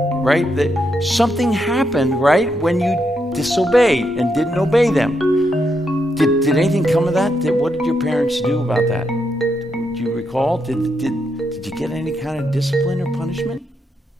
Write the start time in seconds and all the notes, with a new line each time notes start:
Already playing: D3 C5
0.12 C4
0.28 F4
0.44 F#2
0.59 A#4
0.76 G#5
0.93 A#4
1.10 A#3
1.27 G#4
1.43 G#5
1.61 G#4
1.78 A#3
1.94 G#4
2.11 G#5
2.29 G#4
2.46 G#2
2.64 B4
2.81 F5
2.98 B4
3.16 B3
3.32 F4
3.50 F5
3.67 F4
3.86 B3
4.03 F4
4.20 F5
4.37 F4
4.53 D#3
4.87 C#4
5.20 C#4 F#4
5.53 D#3
5.87 C#4
6.20 C#4 G#4
6.51 D#3
6.85 B4
7.17 B3
7.48 B4
7.80 B3
8.12 B4
8.45 B2
8.76 A#4
9.09 A#3
9.41 A#4
9.73 A#3
10.06 A#4
10.39 B2
10.73 D#4
11.06 A#3
11.39 A#4
11.72 A#3
12.06 A#4
12.39 C#3
12.73 A#4
13.06 A#3
13.38 A#4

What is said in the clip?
right? That something happened, right, when you disobeyed and didn't obey them. Did, did anything come of that? Did, what did your parents do about that? Do you recall? Did, did, did you get any kind of discipline or punishment?